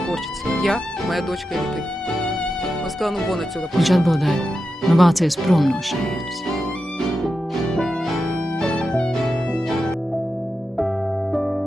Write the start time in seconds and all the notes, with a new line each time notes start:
Already playing: C2 C3 E3 A3 C4 E4 A4 A5
0.17 B5
0.42 C2 C3 E3 A3 C4 E4 A4 C6
0.69 A5
0.97 C2 C3 E3 A3 C4 E4 A4 G5
1.51 D2 D3 F#3 A3 D4 F#4 A4 F#5
2.06 A1 A2 F#3 A3 D4 F#4 A4
2.61 D2 D3 F#3 A3 D4 F#4 A4
3.16 A1 A2 F#3 A3 D4 F#4 A4 E5
3.43 F#5
3.72 C2 C3 E3 G3 C4 E4 G4 G5
4.27 G1 G2 E3 G3 C4 E4 G4 A5
4.55 B5
4.81 C2 C3 E3 G3 C4 E4 G4
5.36 G1 G2 E3 G3 C4 E4 G4 G5
5.65 A5
5.91 B1 B2 D3 G3 B3 F4 G4 B5
6.45 B1 B2 D3 G3 B3 F4 G4 C6
6.75 D6
6.99 B1 B2 D3 G3 B3 F4 G4
7.53 B1 B2 D3 G3 B3 F4 G4 D5
7.81 F5
8.06 A1 A2 C#3 E3 A3 C#4 E4 A4 G5
8.61 E1 E2 C#3 E3 A3 C#4 E4 A4 A5
8.81 G5
8.99 F#5
9.15 A1 A2 C#3 E3 A3 C#4 E4 A4 E5
9.68 E1 E2 C#3 E3 A3 C#4 E4 A4 G5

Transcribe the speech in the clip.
корчиться. Я, моя дочка или ты. Он сказал, ну вон отсюда Viņš пошла. atbildēja, nu vācies prom no šejienes.